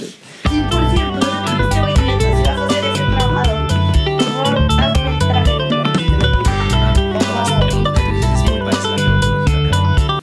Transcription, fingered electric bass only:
0.46 G1
0.72 B1
1.59 G1
1.70 G1
1.96 G1
2.19 B1
3.08 G1
3.20 A1
3.44 D2
3.70 F#2
4.59 D2
4.70 D2
4.96 D2
5.20 F#2
6.08 D2
6.20 D2
6.46 G1
6.70 B1
7.57 G1
7.71 G1
7.96 G1
8.20 B1
9.07 G1
9.19 A1
9.46 D2
9.70 F#2

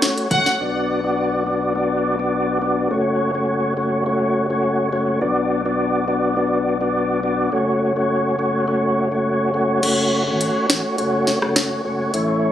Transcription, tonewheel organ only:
Already playing: A3 C#4 F#4 C#5
0.31 A3 C#4 F#4 C#5
0.60 B3 D4 F#4 D5
1.04 B3 D4 F#4 D5
1.46 B3 D4 F#4 D5
1.75 B3 D4 F#4 D5
2.19 B3 D4 F#4 D5
2.62 B3 D4 F#4 D5
2.90 A3 C#4 F#4 C#5
3.35 A3 C#4 F#4 C#5
3.77 A3 C#4 F#4 C#5
4.06 A3 C#4 F#4 C#5
4.50 A3 C#4 F#4 C#5
4.92 A3 C#4 F#4 C#5
5.21 B3 D4 F#4 D5
5.65 B3 D4 F#4 D5
6.08 B3 D4 F#4 D5
6.37 B3 D4 F#4 D5
6.81 B3 D4 F#4 D5
7.23 B3 D4 F#4 D5
7.52 A3 C#4 F#4 C#5
7.96 A3 C#4 F#4 C#5
8.39 A3 C#4 F#4 C#5
8.67 A3 C#4 F#4 C#5
9.12 A3 C#4 F#4 C#5
9.54 A3 C#4 F#4 C#5
9.83 A3 C#4 F#4 C#5
10.27 A3 C#4 F#4 C#5
10.69 A3 C#4 F#4 C#5
10.98 A3 C#4 F#4 C#5
11.42 A3 C#4 F#4 C#5
11.85 A3 C#4 F#4 C#5
12.14 A3 C#4 E4 C#5

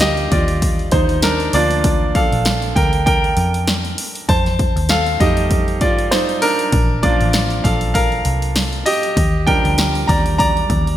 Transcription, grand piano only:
Already playing: F3 G3 D4 A#4 F5 G5
0.00 G4 D#5
0.31 F4 D5
0.92 D#4 C5
1.23 D4 A#4
1.54 F3 A#3 D4 F4 D5
2.15 A4 F5
2.76 A#4 G5
3.06 A#4 G5
4.29 C5 A5
4.90 A4 F5
5.20 G3 A3 D#4 G4 D#5
5.81 F4 D5
6.11 D#4 C5
6.42 D4 A#4
7.02 F3 A#3 D4 F4 D5
7.64 A4 F5
7.94 A#4 F5
8.86 G4 D#5
9.46 F3 G3 D4 A#4 G5
10.07 D5 A#5
10.38 D5 A#5

